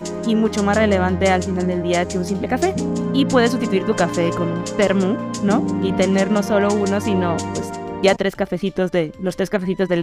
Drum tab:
HH |o--oo--oo--oo--o|o--oo--oo--oo--o|o--oo--oo--oo--o|
SH |xx-xxx-xxx-xxx-x|xx-xxx-xxx-xxx-x|xx-xxx-xxx-xxx-x|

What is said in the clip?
y mucho más relevante al final del día que un simple café y puedes sustituir tu café con un termo, ¿no? Y tener no solo uno, sino pues ya tres cafecitos de los tres cafecitos del